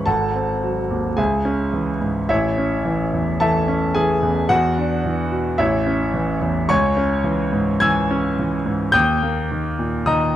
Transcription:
0.06 1.15 G#1 medium
0.06 1.14 A4 medium
0.06 1.14 F#5 medium
0.06 1.18 A5 medium
0.35 0.79 C4 medium
0.62 1.07 F#3 soft
0.90 1.18 D#2 soft
1.17 2.26 C#2 medium
1.17 1.98 G#4 medium
1.17 1.98 E5 medium
1.17 2.01 G#5 medium
1.45 1.90 C#4 medium
1.73 2.18 E3 soft
2.01 2.29 G#2 soft
2.29 3.38 A1 medium
2.29 3.37 E4 medium
2.29 3.37 C#5 medium
2.29 3.40 E5 medium
2.58 3.02 C#4 medium
2.85 3.30 E3 medium
3.13 3.58 E2 soft
3.40 3.85 E3 medium
3.40 3.92 A4 medium
3.40 3.92 E5 medium
3.40 3.95 A5 medium
3.68 4.12 C#4 medium
3.94 4.39 E3 medium
3.94 4.46 G#4 medium
3.94 4.50 G#5 medium
4.23 4.48 E2 soft
4.49 5.56 E2 medium
4.49 5.55 F#4 medium
4.49 5.59 F#5 loud
4.78 5.21 D4 medium
5.05 5.49 E3 medium
5.31 5.59 B2 soft
5.58 6.66 A1 medium
5.58 6.38 E4 medium
5.58 6.38 C#5 medium
5.58 6.41 E5 medium
5.86 6.31 C#4 medium
6.14 6.58 E3 medium
6.41 6.69 E2 medium
6.69 7.78 C#2 medium
6.69 7.78 C#5 medium
6.69 7.78 G#5 medium
6.69 7.82 C#6 loud
6.97 7.41 C#4 medium
7.24 7.70 E3 medium
7.52 7.99 G#2 medium
7.80 8.27 E3 medium
7.80 8.90 G#5 medium
7.80 8.90 E6 medium
7.80 8.94 G#6 loud
8.11 8.55 C#4 medium
8.39 8.84 E3 medium
8.66 8.94 G#2 medium
8.92 10.03 D#2 medium
8.92 10.03 G5 medium
8.92 10.03 D#6 medium
8.92 10.06 G6 loud
9.22 9.68 A#3 medium
9.51 9.96 D#3 medium
9.79 10.24 A#2 medium
10.06 10.36 D#3 medium
10.06 10.36 D#5 medium
10.06 10.36 A#5 medium
10.06 10.36 D#6 medium

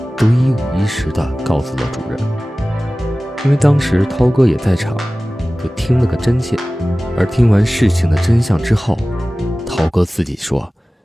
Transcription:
0.00 0.53 C4 medium
0.00 0.54 E4 medium
0.00 0.54 G4 medium
0.00 0.55 A4 medium
0.00 0.55 D5 medium
0.19 clap loud
0.19 closed hi-hat medium
0.40 0.54 C3 loud
0.40 closed hi-hat soft
0.57 0.74 C2 medium
0.57 2.53 C4 medium
0.57 2.54 E4 medium
0.57 2.54 G4 medium
0.57 2.55 A4 medium
0.57 2.55 D5 medium
0.57 closed hi-hat medium
0.79 closed hi-hat medium
0.98 1.15 C2 soft
0.98 kick loud
0.98 closed hi-hat medium
1.19 1.34 C2 medium
1.19 closed hi-hat medium
1.39 1.91 C3 loud
1.39 closed hi-hat medium
1.59 closed hi-hat medium
1.79 clap loud
1.79 closed hi-hat medium
1.99 closed hi-hat medium
2.18 2.34 A2 medium
2.18 closed hi-hat loud
2.40 closed hi-hat soft
2.57 2.88 A1 loud
2.57 3.74 C4 medium
2.57 3.74 E4 medium
2.57 3.74 G4 medium
2.57 3.75 B4 medium
2.57 3.75 D5 medium
2.57 kick loud
2.57 closed hi-hat medium
2.79 closed hi-hat medium
2.99 3.14 A1 loud
2.99 closed hi-hat medium
3.20 closed hi-hat medium
3.39 clap loud
3.39 closed hi-hat medium
3.60 3.74 A2 loud
3.60 closed hi-hat medium
3.78 3.94 A1 medium
3.78 5.74 C4 medium
3.78 5.74 E4 medium
3.78 5.74 G4 medium
3.78 5.75 B4 medium
3.78 5.75 D5 medium
3.78 closed hi-hat medium
4.01 closed hi-hat medium
4.19 kick loud
4.19 closed hi-hat medium
4.40 closed hi-hat medium
4.58 closed hi-hat loud
4.80 5.31 A2 medium
4.80 closed hi-hat medium
4.99 clap loud
4.99 closed hi-hat medium
5.20 closed hi-hat medium
5.39 5.54 E2 loud
5.39 kick medium
5.39 closed hi-hat loud
5.60 closed hi-hat medium
5.77 6.09 F1 loud
5.77 6.94 C4 medium
5.77 6.94 F4 medium
5.77 6.94 G4 medium
5.77 6.95 A4 medium
5.77 6.95 E5 medium
5.77 kick loud
5.77 closed hi-hat medium
6.00 closed hi-hat medium
6.19 6.34 F1 loud
6.19 closed hi-hat medium
6.39 closed hi-hat medium
6.59 clap loud
6.59 closed hi-hat medium
6.80 6.94 F2 loud
6.80 closed hi-hat medium
6.97 7.14 F1 medium
6.97 8.56 C4 medium
6.97 8.56 F4 medium
6.97 8.56 G4 medium
6.97 8.57 A4 medium
6.97 8.57 E5 medium
6.97 closed hi-hat medium
7.20 closed hi-hat soft
7.39 7.56 F1 soft
7.39 kick loud
7.39 closed hi-hat medium
7.60 7.74 F1 loud
7.60 closed hi-hat medium
7.79 8.31 F2 loud
7.79 closed hi-hat loud
7.99 closed hi-hat medium
8.18 clap loud
8.18 closed hi-hat medium
8.39 closed hi-hat medium
8.59 8.74 A#1 medium
8.59 closed hi-hat medium
8.79 closed hi-hat medium
8.97 9.29 A#1 loud
8.97 9.91 C4 medium
8.97 9.91 F4 medium
8.97 9.91 G4 medium
8.97 9.91 A#4 medium
8.97 9.91 D5 medium
8.97 kick loud
8.97 closed hi-hat medium
9.19 closed hi-hat medium
9.39 9.54 A#1 medium
9.39 closed hi-hat medium
9.59 closed hi-hat medium
9.79 clap loud
9.79 closed hi-hat medium

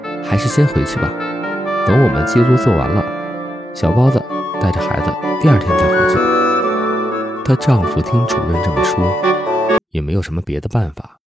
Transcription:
0.04 0.53 D3 medium
0.04 0.53 F3 medium
0.04 0.53 D4 soft
0.04 0.15 A4 medium
0.04 0.48 F5 medium
0.27 0.52 D5 medium
0.51 0.97 C3 medium
0.51 1.00 E3 medium
0.51 0.99 E4 medium
0.51 0.73 C5 medium
0.51 1.00 A5 medium
0.73 0.96 A4 medium
0.97 1.43 A#2 medium
0.97 1.46 F3 medium
0.97 1.45 D4 medium
0.97 1.07 A#4 medium
0.97 1.92 G5 medium
1.20 1.30 A4 medium
1.43 1.89 D3 medium
1.43 1.90 G3 medium
1.43 1.92 F4 medium
1.43 1.54 A#4 medium
1.66 1.91 D5 loud
1.89 2.36 A2 medium
1.89 2.36 A3 medium
1.89 2.85 E4 medium
1.89 2.13 C5 loud
1.89 2.39 F5 medium
2.14 2.38 F5 loud
2.37 2.84 A2 medium
2.37 2.63 A3 medium
2.37 2.84 E5 medium
2.37 2.85 E5 medium
2.61 2.87 G3 medium
2.84 3.33 D3 medium
2.84 3.58 F3 medium
2.84 3.57 D4 soft
2.84 3.56 D5 medium
2.84 3.57 F5 soft
3.34 3.81 F3 soft
3.82 3.93 D3 medium
3.82 3.93 F#3 medium
3.82 3.93 D4 medium
3.82 3.93 D5 medium
3.82 4.04 A5 loud
4.06 4.17 D3 medium
4.06 4.17 F#3 medium
4.06 4.17 D4 medium
4.06 4.17 D5 medium
4.06 4.12 D6 medium
4.30 4.40 D3 medium
4.30 4.41 F#3 medium
4.30 4.41 D4 medium
4.30 4.41 D5 medium
4.30 4.56 C#6 loud
4.53 4.64 D3 medium
4.53 4.64 F#3 medium
4.53 4.64 D4 medium
4.53 4.64 D5 medium
4.53 4.77 A5 loud
4.77 4.87 D3 medium
4.77 4.87 F#3 medium
4.77 4.88 D4 medium
4.77 4.88 D5 medium
4.77 5.01 B5 loud
5.00 5.11 D3 medium
5.00 5.11 F#3 medium
5.00 5.11 D4 medium
5.00 5.10 D5 medium
5.00 5.22 A5 loud
5.22 5.34 D3 medium
5.22 5.33 F#3 medium
5.22 5.34 D4 medium
5.22 5.32 D5 medium
5.22 5.45 B5 loud
5.46 5.57 D3 loud
5.46 5.57 F#3 medium
5.46 5.57 D4 medium
5.46 5.56 D5 medium
5.46 5.52 D6 loud
5.68 6.18 A2 loud
5.68 6.17 F#3 loud
5.68 6.17 F#4 loud
5.68 6.12 C#5 loud
5.68 5.94 C#6 loud
5.92 6.14 F#6 loud
6.15 6.65 G2 medium
6.15 6.65 B3 loud
6.15 6.63 E4 loud
6.15 6.62 D5 medium
6.15 6.62 E6 loud
6.63 7.35 A2 medium
6.63 7.11 A3 medium
6.63 7.13 F#4 medium
6.63 7.10 D5 medium
6.63 7.10 D6 loud
7.11 7.22 A3 medium
7.11 7.35 E4 medium
7.11 7.22 C#5 medium
7.11 7.23 E6 medium
7.25 7.30 D6 medium
7.36 7.41 C#6 medium
7.50 7.54 B5 medium
7.59 7.98 D3 medium
7.59 7.82 A5 loud
7.82 7.91 A3 medium
7.82 7.91 F#4 medium
7.82 7.91 D5 medium
7.82 7.90 D6 loud
8.06 8.45 A2 medium
8.06 8.29 C#6 loud
8.29 8.38 A3 medium
8.29 8.38 F#4 medium
8.29 8.38 D5 medium
8.29 8.35 A5 loud
8.53 8.92 D3 loud
8.53 8.78 B5 loud
8.76 8.85 F#3 loud
8.76 8.85 F#4 medium
8.76 8.85 D5 loud
8.76 8.99 A5 loud
9.00 9.39 D3 loud
9.00 9.23 B5 loud
9.23 9.31 F#3 loud
9.23 9.31 F#4 loud
9.23 9.31 D5 loud
9.23 9.30 G5 loud
9.46 9.78 A2 loud
9.46 9.69 A5 loud
9.69 9.78 A3 loud
9.69 9.78 F#4 loud
9.69 9.77 C#5 loud
9.69 9.77 D6 loud

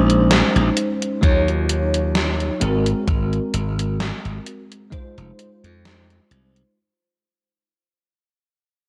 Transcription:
0.00 0.41 A#1 medium
0.00 1.14 G#3 medium
0.00 1.14 C#4 medium
0.00 1.15 D#4 medium
0.00 1.15 C5 medium
0.10 closed hi-hat medium
0.31 snare loud
0.31 closed hi-hat medium
0.56 0.69 A#1 medium
0.56 closed hi-hat soft
0.77 closed hi-hat loud
1.02 closed hi-hat medium
1.21 2.49 D#2 medium
1.21 2.52 F#3 medium
1.21 2.53 D#4 medium
1.21 2.53 F4 medium
1.21 2.54 C#5 medium
1.21 kick loud
1.21 closed hi-hat medium
1.48 closed hi-hat soft
1.69 closed hi-hat medium
1.94 closed hi-hat medium
2.15 snare loud
2.15 closed hi-hat medium
2.40 closed hi-hat soft
2.60 2.92 G#1 medium
2.60 4.83 G#3 medium
2.60 4.83 C4 medium
2.60 4.84 F#4 medium
2.60 4.84 A#4 loud
2.60 closed hi-hat medium
2.86 closed hi-hat medium
3.08 3.38 G#1 loud
3.08 kick loud
3.08 closed hi-hat medium
3.33 closed hi-hat soft
3.54 4.10 G#1 medium
3.54 closed hi-hat medium
3.79 closed hi-hat medium
4.00 snare loud
4.00 closed hi-hat medium
4.25 4.38 G#1 medium
4.25 closed hi-hat soft
4.46 closed hi-hat medium
4.72 closed hi-hat medium
4.91 6.67 G#3 medium
4.91 6.68 D#4 medium
4.91 6.68 F4 medium
4.91 6.69 C5 medium
4.91 kick loud
4.91 closed hi-hat medium
5.18 5.31 F1 medium
5.18 closed hi-hat soft
5.39 closed hi-hat medium
5.64 6.18 F2 medium
5.64 closed hi-hat medium
5.85 snare loud
5.85 closed hi-hat medium
6.10 closed hi-hat soft
6.31 6.62 C2 loud
6.31 closed hi-hat medium
6.56 closed hi-hat medium

